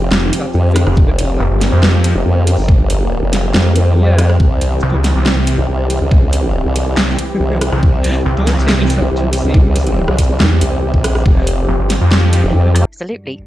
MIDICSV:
0, 0, Header, 1, 5, 480
1, 0, Start_track
1, 0, Tempo, 428571
1, 1088, Time_signature, 4, 2, 24, 8
1, 14396, End_track
2, 0, Start_track
2, 0, Title_t, "Supersaw synth"
2, 0, Program_c, 0, 81
2, 0, Note_on_c, 0, 53, 80
2, 0, Note_on_c, 0, 60, 71
2, 0, Note_on_c, 0, 67, 83
2, 1049, Note_off_c, 0, 60, 0
2, 1088, Note_on_c, 0, 58, 75
2, 4882, Note_off_c, 0, 53, 0
2, 4882, Note_off_c, 0, 67, 0
2, 4889, Note_off_c, 0, 58, 0
2, 4927, Note_on_c, 0, 52, 78
2, 4927, Note_on_c, 0, 60, 75
2, 4927, Note_on_c, 0, 67, 86
2, 12563, Note_off_c, 0, 52, 0
2, 12608, Note_on_c, 0, 53, 80
2, 14396, Note_off_c, 0, 53, 0
2, 14396, Note_off_c, 0, 60, 0
2, 14396, Note_off_c, 0, 67, 0
2, 14396, End_track
3, 0, Start_track
3, 0, Title_t, "Detuned saw bass"
3, 0, Program_c, 1, 39
3, 128, Note_on_c, 1, 29, 99
3, 349, Note_off_c, 1, 29, 0
3, 970, Note_on_c, 1, 29, 97
3, 1069, Note_off_c, 1, 29, 0
3, 1568, Note_on_c, 1, 29, 95
3, 1671, Note_off_c, 1, 29, 0
3, 1690, Note_on_c, 1, 31, 97
3, 1910, Note_off_c, 1, 31, 0
3, 1930, Note_on_c, 1, 41, 99
3, 2390, Note_off_c, 1, 41, 0
3, 5407, Note_on_c, 1, 36, 96
3, 5510, Note_off_c, 1, 36, 0
3, 5529, Note_on_c, 1, 37, 95
3, 5750, Note_off_c, 1, 37, 0
3, 5769, Note_on_c, 1, 36, 100
3, 6230, Note_off_c, 1, 36, 0
3, 7807, Note_on_c, 1, 36, 94
3, 8028, Note_off_c, 1, 36, 0
3, 8650, Note_on_c, 1, 36, 98
3, 8748, Note_off_c, 1, 36, 0
3, 9247, Note_on_c, 1, 36, 101
3, 9350, Note_off_c, 1, 36, 0
3, 9371, Note_on_c, 1, 37, 92
3, 9591, Note_off_c, 1, 37, 0
3, 9611, Note_on_c, 1, 36, 97
3, 10071, Note_off_c, 1, 36, 0
3, 11647, Note_on_c, 1, 40, 97
3, 11869, Note_off_c, 1, 40, 0
3, 13087, Note_on_c, 1, 29, 102
3, 13191, Note_off_c, 1, 29, 0
3, 13211, Note_on_c, 1, 31, 93
3, 13431, Note_off_c, 1, 31, 0
3, 13451, Note_on_c, 1, 41, 97
3, 13911, Note_off_c, 1, 41, 0
3, 14396, End_track
4, 0, Start_track
4, 0, Title_t, "Wobble bass"
4, 0, Program_c, 2, 39
4, 607, Note_on_c, 2, 41, 106
4, 951, Note_off_c, 2, 41, 0
4, 1088, Note_on_c, 2, 29, 102
4, 1549, Note_off_c, 2, 29, 0
4, 2411, Note_on_c, 2, 29, 96
4, 2509, Note_off_c, 2, 29, 0
4, 2528, Note_on_c, 2, 41, 100
4, 2871, Note_off_c, 2, 41, 0
4, 2890, Note_on_c, 2, 31, 92
4, 3590, Note_off_c, 2, 31, 0
4, 3610, Note_on_c, 2, 29, 95
4, 3949, Note_off_c, 2, 29, 0
4, 3966, Note_on_c, 2, 41, 103
4, 4908, Note_off_c, 2, 41, 0
4, 4928, Note_on_c, 2, 36, 102
4, 5389, Note_off_c, 2, 36, 0
4, 6251, Note_on_c, 2, 36, 102
4, 6349, Note_off_c, 2, 36, 0
4, 6368, Note_on_c, 2, 36, 102
4, 6711, Note_off_c, 2, 36, 0
4, 6730, Note_on_c, 2, 37, 101
4, 7431, Note_off_c, 2, 37, 0
4, 7451, Note_on_c, 2, 36, 93
4, 7789, Note_off_c, 2, 36, 0
4, 8287, Note_on_c, 2, 36, 101
4, 8631, Note_off_c, 2, 36, 0
4, 8768, Note_on_c, 2, 36, 99
4, 9229, Note_off_c, 2, 36, 0
4, 10090, Note_on_c, 2, 36, 101
4, 10189, Note_off_c, 2, 36, 0
4, 10208, Note_on_c, 2, 36, 102
4, 10551, Note_off_c, 2, 36, 0
4, 10570, Note_on_c, 2, 37, 90
4, 11271, Note_off_c, 2, 37, 0
4, 11290, Note_on_c, 2, 36, 91
4, 11629, Note_off_c, 2, 36, 0
4, 11887, Note_on_c, 2, 36, 98
4, 12231, Note_off_c, 2, 36, 0
4, 12250, Note_on_c, 2, 34, 101
4, 12589, Note_off_c, 2, 34, 0
4, 12607, Note_on_c, 2, 29, 103
4, 13069, Note_off_c, 2, 29, 0
4, 13931, Note_on_c, 2, 29, 99
4, 14029, Note_off_c, 2, 29, 0
4, 14047, Note_on_c, 2, 41, 98
4, 14391, Note_off_c, 2, 41, 0
4, 14396, End_track
5, 0, Start_track
5, 0, Title_t, "Drums"
5, 128, Note_on_c, 9, 38, 127
5, 240, Note_off_c, 9, 38, 0
5, 368, Note_on_c, 9, 42, 86
5, 480, Note_off_c, 9, 42, 0
5, 848, Note_on_c, 9, 37, 83
5, 848, Note_on_c, 9, 42, 85
5, 960, Note_off_c, 9, 37, 0
5, 960, Note_off_c, 9, 42, 0
5, 971, Note_on_c, 9, 37, 66
5, 1083, Note_off_c, 9, 37, 0
5, 1088, Note_on_c, 9, 36, 127
5, 1200, Note_off_c, 9, 36, 0
5, 1328, Note_on_c, 9, 42, 84
5, 1440, Note_off_c, 9, 42, 0
5, 1807, Note_on_c, 9, 38, 65
5, 1807, Note_on_c, 9, 42, 81
5, 1919, Note_off_c, 9, 38, 0
5, 1919, Note_off_c, 9, 42, 0
5, 2047, Note_on_c, 9, 38, 126
5, 2159, Note_off_c, 9, 38, 0
5, 2287, Note_on_c, 9, 42, 85
5, 2399, Note_off_c, 9, 42, 0
5, 2767, Note_on_c, 9, 42, 86
5, 2879, Note_off_c, 9, 42, 0
5, 3008, Note_on_c, 9, 36, 124
5, 3120, Note_off_c, 9, 36, 0
5, 3247, Note_on_c, 9, 42, 77
5, 3359, Note_off_c, 9, 42, 0
5, 3727, Note_on_c, 9, 38, 63
5, 3727, Note_on_c, 9, 42, 79
5, 3839, Note_off_c, 9, 38, 0
5, 3839, Note_off_c, 9, 42, 0
5, 3967, Note_on_c, 9, 38, 123
5, 4079, Note_off_c, 9, 38, 0
5, 4207, Note_on_c, 9, 42, 78
5, 4319, Note_off_c, 9, 42, 0
5, 4687, Note_on_c, 9, 37, 80
5, 4687, Note_on_c, 9, 42, 83
5, 4799, Note_off_c, 9, 37, 0
5, 4799, Note_off_c, 9, 42, 0
5, 4810, Note_on_c, 9, 37, 64
5, 4922, Note_off_c, 9, 37, 0
5, 4928, Note_on_c, 9, 36, 126
5, 5040, Note_off_c, 9, 36, 0
5, 5167, Note_on_c, 9, 42, 77
5, 5279, Note_off_c, 9, 42, 0
5, 5647, Note_on_c, 9, 38, 60
5, 5647, Note_on_c, 9, 42, 74
5, 5759, Note_off_c, 9, 38, 0
5, 5759, Note_off_c, 9, 42, 0
5, 5888, Note_on_c, 9, 38, 119
5, 6000, Note_off_c, 9, 38, 0
5, 6128, Note_on_c, 9, 42, 79
5, 6240, Note_off_c, 9, 42, 0
5, 6608, Note_on_c, 9, 42, 78
5, 6720, Note_off_c, 9, 42, 0
5, 6848, Note_on_c, 9, 36, 125
5, 6960, Note_off_c, 9, 36, 0
5, 7088, Note_on_c, 9, 42, 78
5, 7200, Note_off_c, 9, 42, 0
5, 7568, Note_on_c, 9, 42, 77
5, 7680, Note_off_c, 9, 42, 0
5, 7808, Note_on_c, 9, 38, 120
5, 7920, Note_off_c, 9, 38, 0
5, 8048, Note_on_c, 9, 42, 80
5, 8160, Note_off_c, 9, 42, 0
5, 8528, Note_on_c, 9, 37, 80
5, 8528, Note_on_c, 9, 42, 76
5, 8640, Note_off_c, 9, 37, 0
5, 8640, Note_off_c, 9, 42, 0
5, 8651, Note_on_c, 9, 37, 65
5, 8763, Note_off_c, 9, 37, 0
5, 8768, Note_on_c, 9, 36, 120
5, 8880, Note_off_c, 9, 36, 0
5, 9007, Note_on_c, 9, 42, 80
5, 9119, Note_off_c, 9, 42, 0
5, 9487, Note_on_c, 9, 38, 59
5, 9487, Note_on_c, 9, 42, 77
5, 9599, Note_off_c, 9, 38, 0
5, 9599, Note_off_c, 9, 42, 0
5, 9728, Note_on_c, 9, 38, 116
5, 9840, Note_off_c, 9, 38, 0
5, 9968, Note_on_c, 9, 42, 80
5, 10080, Note_off_c, 9, 42, 0
5, 10447, Note_on_c, 9, 42, 81
5, 10559, Note_off_c, 9, 42, 0
5, 10688, Note_on_c, 9, 36, 118
5, 10800, Note_off_c, 9, 36, 0
5, 10927, Note_on_c, 9, 42, 81
5, 11039, Note_off_c, 9, 42, 0
5, 11050, Note_on_c, 9, 42, 37
5, 11162, Note_off_c, 9, 42, 0
5, 11290, Note_on_c, 9, 37, 68
5, 11402, Note_off_c, 9, 37, 0
5, 11407, Note_on_c, 9, 36, 61
5, 11407, Note_on_c, 9, 42, 82
5, 11519, Note_off_c, 9, 36, 0
5, 11519, Note_off_c, 9, 42, 0
5, 11647, Note_on_c, 9, 38, 115
5, 11759, Note_off_c, 9, 38, 0
5, 11887, Note_on_c, 9, 42, 82
5, 11999, Note_off_c, 9, 42, 0
5, 12250, Note_on_c, 9, 36, 63
5, 12362, Note_off_c, 9, 36, 0
5, 12367, Note_on_c, 9, 37, 89
5, 12367, Note_on_c, 9, 42, 82
5, 12479, Note_off_c, 9, 37, 0
5, 12479, Note_off_c, 9, 42, 0
5, 12490, Note_on_c, 9, 37, 68
5, 12602, Note_off_c, 9, 37, 0
5, 12608, Note_on_c, 9, 36, 125
5, 12720, Note_off_c, 9, 36, 0
5, 12847, Note_on_c, 9, 42, 86
5, 12959, Note_off_c, 9, 42, 0
5, 13328, Note_on_c, 9, 38, 60
5, 13328, Note_on_c, 9, 42, 81
5, 13440, Note_off_c, 9, 38, 0
5, 13440, Note_off_c, 9, 42, 0
5, 13568, Note_on_c, 9, 38, 121
5, 13680, Note_off_c, 9, 38, 0
5, 13808, Note_on_c, 9, 42, 90
5, 13920, Note_off_c, 9, 42, 0
5, 14287, Note_on_c, 9, 42, 86
5, 14396, Note_off_c, 9, 42, 0
5, 14396, End_track
0, 0, End_of_file